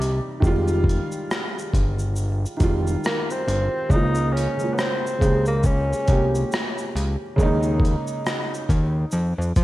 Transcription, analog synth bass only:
0.00 0.21 C2 medium
0.43 1.00 F1 medium
1.74 2.46 G1 medium
2.61 2.97 F1 loud
3.47 3.69 G1 medium
3.90 4.48 C#2 loud
5.22 5.94 C#2 medium
6.09 6.44 C2 medium
6.95 7.16 C#2 loud
7.38 7.96 D#2 loud
8.70 9.05 D#2 medium
9.13 9.34 F2 loud
9.38 9.53 F2 medium
9.57 9.64 F3 medium

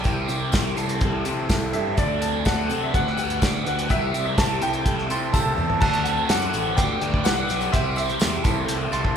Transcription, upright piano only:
0.00 0.48 G5 medium
1.73 1.89 E5 medium
1.92 1.98 E5 medium
1.98 2.42 D5 medium
2.46 2.83 F#5 medium
2.83 2.95 E5 medium
2.95 3.66 F#5 medium
3.67 3.91 F#5 medium
3.91 4.23 E5 loud
4.25 4.38 E5 medium
4.38 4.63 A5 loud
4.62 5.54 G5 loud
5.11 5.33 C6 loud
5.33 5.79 A5 loud
5.81 6.30 A5 loud
6.30 6.79 F#5 medium
6.77 7.21 G5 medium
7.24 7.74 F#5 medium
7.72 7.95 E5 medium
7.97 8.41 E5 medium
8.93 9.17 C6 loud

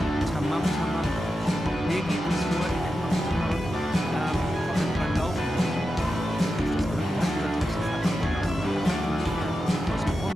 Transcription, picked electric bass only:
0.01 0.20 D2 medium
0.22 0.41 A1 medium
0.41 0.60 G1 medium
0.60 1.00 D2 loud
1.04 1.62 A1 medium
1.65 1.84 D2 medium
1.84 2.03 A1 medium
2.04 2.24 G1 loud
2.26 2.65 D2 medium
2.69 3.26 E1 loud
3.30 3.49 A1 medium
3.51 3.70 E1 medium
3.71 3.90 D2 medium
3.93 4.31 E1 medium
4.33 4.91 E1 medium
4.95 5.14 A1 medium
5.15 5.34 E1 medium
5.35 5.54 D2 medium
5.55 5.94 E1 medium
5.98 6.55 A1 medium
6.58 6.78 D2 medium
6.79 6.97 A1 medium
6.98 7.18 G1 medium
7.19 7.58 D2 medium
7.61 8.19 A1 medium
8.23 8.42 D2 medium
8.43 8.63 A1 medium
8.63 8.83 G1 loud
8.84 9.22 D2 medium
9.25 9.83 E1 medium
9.88 10.06 A1 medium
10.07 10.26 E1 medium
10.27 10.33 D2 loud

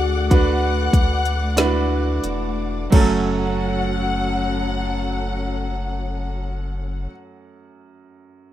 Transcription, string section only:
0.00 2.88 A3 medium
0.00 2.89 D5 medium
0.00 2.88 F#5 medium
0.00 2.89 D6 medium
2.92 7.07 F#3 medium
2.92 7.08 C#4 medium
2.92 7.08 A4 medium
2.92 7.08 F#5 medium

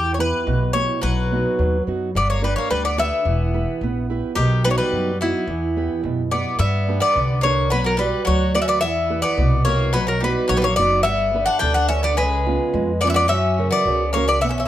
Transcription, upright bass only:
0.00 0.31 E2 loud
0.47 0.86 B1 medium
1.03 1.42 B1 medium
1.59 1.84 D#2 medium
1.87 2.12 F#2 medium
2.15 2.54 G1 medium
2.70 3.09 D2 medium
3.25 3.64 E1 medium
3.81 4.20 A#1 medium
4.36 4.75 B1 loud
4.92 5.31 F#2 medium
5.47 5.87 E2 loud
6.04 6.43 F#2 medium
6.59 6.98 G2 loud
7.16 7.70 C2 medium
7.70 8.10 B1 loud
8.27 8.82 D2 medium
8.82 9.21 E2 loud
9.37 9.94 C2 medium
9.94 10.33 B1 loud
10.49 10.75 A#1 medium
10.77 11.06 F#1 medium
11.06 11.45 G1 loud
11.62 12.18 D2 medium
12.18 12.57 C#2 loud
12.74 13.30 F2 medium
13.30 13.68 F#2 loud
13.85 14.41 C#2 medium
14.41 14.67 B1 loud

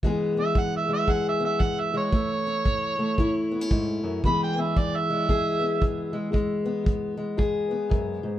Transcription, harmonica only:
0.40 0.61 E5 medium
0.59 0.75 F#5 medium
0.76 0.92 E5 medium
0.93 1.12 E5 medium
1.11 1.27 F#5 medium
1.28 1.44 E5 medium
1.45 1.63 E5 medium
1.62 1.81 F#5 medium
1.80 1.97 E5 medium
1.97 3.51 C#5 loud
4.26 4.42 B5 loud
4.43 4.62 G5 medium
4.61 4.80 E5 medium
4.78 4.97 D5 medium
4.96 5.97 E5 loud

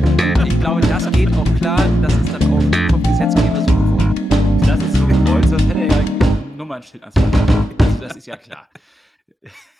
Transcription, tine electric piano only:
0.03 0.61 F3 medium
0.03 0.61 A3 medium
0.03 0.61 C4 medium
0.03 0.61 F4 medium
0.67 1.53 F3 medium
0.67 1.54 A3 medium
0.67 1.54 C4 medium
0.67 1.54 E4 medium
1.61 2.33 F3 medium
1.61 2.34 A3 medium
1.61 2.34 C4 medium
1.61 2.34 F4 medium
2.40 3.13 F3 medium
2.40 3.14 A3 medium
2.40 3.14 C4 medium
2.40 3.14 D4 medium
3.04 3.20 G5 medium
3.19 3.63 F3 medium
3.19 3.63 A3 medium
3.19 3.64 C4 medium
3.19 3.64 D4 loud
3.19 3.35 F5 medium
3.35 3.65 E5 medium
3.67 4.26 G3 medium
3.67 4.26 A#3 medium
3.67 4.26 C4 medium
3.67 4.26 D#4 medium
4.30 5.03 G3 medium
4.30 5.03 A#3 medium
4.30 5.04 C4 medium
4.30 5.04 D4 loud
5.10 5.68 G3 medium
5.10 5.68 A#3 medium
5.10 5.69 C4 medium
5.10 5.69 D#4 loud
5.74 6.21 G3 medium
5.74 6.21 A#3 medium
5.74 6.19 C4 medium
5.74 6.20 D#4 medium
6.20 6.32 G#3 loud
6.20 6.31 C4 medium
6.20 6.32 D#4 loud
7.16 7.27 G#3 medium
7.16 7.27 C4 medium
7.16 7.27 D#4 medium
7.32 7.42 G#3 medium
7.32 7.42 C4 medium
7.32 7.42 D#4 medium
7.48 7.59 G#3 medium
7.48 7.59 C4 medium
7.48 7.59 D#4 medium
7.79 7.90 G#3 medium
7.79 7.90 C4 medium
7.79 7.91 D#4 medium

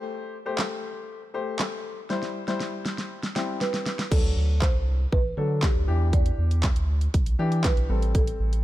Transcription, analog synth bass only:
4.12 4.33 D2 loud
4.37 4.69 D2 medium
4.75 5.06 C2 medium
5.13 5.34 A1 loud
5.37 5.69 D3 medium
5.75 5.86 D2 medium
5.88 6.31 E2 loud
6.38 6.70 E2 medium
6.76 7.08 D2 medium
7.14 7.35 B1 loud
7.39 7.71 E3 medium
7.77 7.88 B1 medium
7.90 8.32 A1 loud
8.40 8.63 A1 medium

